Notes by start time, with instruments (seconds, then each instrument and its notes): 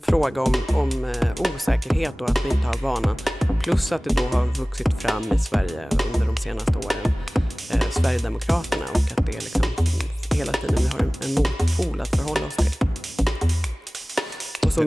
0.08 fm bass F#1, kick
0.23 closed hi-hat
0.46 fm bass F#1, closed hi-hat
0.54 snare
0.69 fm bass C#2, closed hi-hat
0.91 fm bass F#1, closed hi-hat
1.14 closed hi-hat
1.22 kick
1.37 closed hi-hat
1.45 snare
1.60 closed hi-hat
1.67 fm bass A1
1.82 closed hi-hat
1.90 fm bass F#1, kick
2.05 closed hi-hat
2.28 fm bass F#1, closed hi-hat
2.36 snare
2.50 fm bass C#2, closed hi-hat
2.73 fm bass F#1, finger snap, closed hi-hat
2.96 closed hi-hat
3.04 kick
3.19 closed hi-hat
3.27 snare
3.41 kick, closed hi-hat
3.49 fm bass A1
3.64 finger snap, closed hi-hat
3.72 fm bass F#1, kick
3.87 closed hi-hat
4.09 fm bass F#1, closed hi-hat
4.17 snare
4.32 fm bass C#2, closed hi-hat
4.55 fm bass F#1, closed hi-hat
4.78 closed hi-hat
4.86 kick
5.00 closed hi-hat
5.08 snare
5.23 closed hi-hat
5.31 fm bass A1
5.46 closed hi-hat
5.54 fm bass F#1, kick
5.69 closed hi-hat
5.91 fm bass F#1, closed hi-hat
5.99 snare
6.14 fm bass C#2, closed hi-hat
6.37 fm bass F#1, finger snap, closed hi-hat
6.60 closed hi-hat
6.68 kick
6.82 closed hi-hat
6.90 snare
7.05 fm bass C#2, kick, closed hi-hat
7.13 fm bass E1
7.28 finger snap, closed hi-hat
7.36 fm bass A1, kick
7.50 closed hi-hat
7.58 open hi-hat
7.73 fm bass A1, closed hi-hat
7.81 snare
7.96 fm bass E2, closed hi-hat
8.04 open hi-hat
8.19 fm bass A1, closed hi-hat
8.41 closed hi-hat
8.49 kick, open hi-hat
8.64 closed hi-hat
8.72 snare
8.87 closed hi-hat
8.95 fm bass C#2, open hi-hat
9.10 closed hi-hat
9.18 fm bass A1, kick
9.32 closed hi-hat
9.40 open hi-hat
9.55 fm bass A1, closed hi-hat
9.63 snare
9.78 fm bass E2, closed hi-hat
9.86 open hi-hat
10.00 fm bass A1, finger snap, closed hi-hat
10.23 closed hi-hat
10.31 kick, open hi-hat
10.46 closed hi-hat
10.54 snare
10.69 kick, closed hi-hat
10.77 fm bass C#2, open hi-hat
10.91 finger snap, closed hi-hat
10.99 fm bass A1, kick
11.14 closed hi-hat
11.22 open hi-hat
11.37 fm bass A1, closed hi-hat
11.45 snare
11.59 fm bass E2, closed hi-hat
11.68 open hi-hat
11.82 fm bass A1, closed hi-hat
12.05 closed hi-hat
12.13 kick, open hi-hat
12.28 closed hi-hat
12.36 snare
12.50 closed hi-hat
12.58 fm bass C#2, open hi-hat
12.73 closed hi-hat
12.81 fm bass A1, kick
12.96 closed hi-hat
13.04 open hi-hat
13.19 fm bass A1, closed hi-hat
13.27 snare
13.41 fm bass E2, closed hi-hat
13.49 open hi-hat
13.64 fm bass A1, finger snap, closed hi-hat
13.87 closed hi-hat
13.95 open hi-hat
14.10 open hi-hat
14.18 snare
14.32 closed hi-hat
14.40 open hi-hat
14.55 finger snap, closed hi-hat
14.63 fm bass F#1, kick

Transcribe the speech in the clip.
fråga om, om eh, osäkerhet och att vi inte har vanan. Plus att det då har vuxit fram i Sverige under de senaste åren eh, Sverigedemokraterna och att det är liksom hela tiden vi har en, en motpol att förhålla oss till. Och som